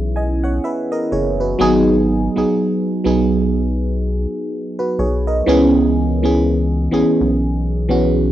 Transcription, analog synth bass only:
Already playing: B1
1.12 F#1
1.60 G#1
2.37 B1
3.06 B1
4.99 B1
5.47 C#2
6.93 B1
7.21 B1

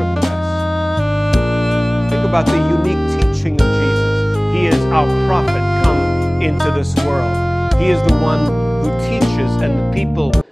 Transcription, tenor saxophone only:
Already playing: F4
0.16 D4
0.24 D#4
0.99 D4
2.11 D4
2.48 D#4
2.85 G4
3.60 A#4
4.35 G#4
4.72 G4
5.48 F4
6.60 D#4
6.98 F4
7.74 C4
8.11 D4
8.49 A#3
8.86 C4
9.23 D4
9.62 C4
10.35 D#4

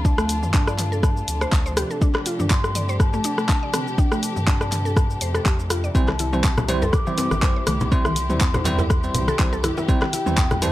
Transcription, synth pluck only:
0.05 D4
0.18 A3
0.54 D4
0.67 D5
0.92 A4
1.41 C5
1.66 C5
1.77 G4
1.91 A4
2.02 D4
2.26 F4
2.40 D4
2.51 D4
2.76 D5
2.89 C5
3.14 A3
3.25 D4
3.38 A3
3.49 D4
3.63 D5
3.74 C4
3.98 D4
4.12 A3
4.47 D4
4.61 D5
4.85 A4
5.22 C5
5.35 A4
5.46 G4
5.71 F4
5.84 D5
5.95 C4
6.20 E4
6.33 C4
6.44 C4
6.69 C5
6.82 A4
7.07 E3
7.18 C4
7.32 E3
7.43 C4
7.56 C5
7.67 A3
7.92 C4
8.05 E3
8.41 C4
8.55 C5
8.79 E4
9.28 A4
9.53 A4
9.64 E4
9.78 E4
9.89 C4
10.13 E4
10.27 C4
10.38 C4
10.62 C5

